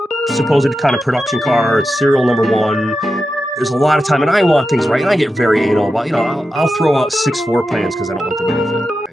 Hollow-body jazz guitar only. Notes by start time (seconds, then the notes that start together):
0.29 A#2 G#3 C4 D4
1.45 D3 C4 F4 A4
2.43 G3 B3 F4 G#4
3.03 G3 B3 F4 G#4
4.78 C3 A#3 D#4 G4
5.56 C3 A#3 D#4 G4
6.13 F3 A3 D#4 G4
7.70 F3 A3 D#4 G4
8.48 A#2 G#3 C4 D4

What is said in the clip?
supposed kind of production car. It's serial number one. There's a lot of time, and I want things right, and I get very anal about. You know, I'll I'll throw out six floor plans because I don't like the way they fit. Right?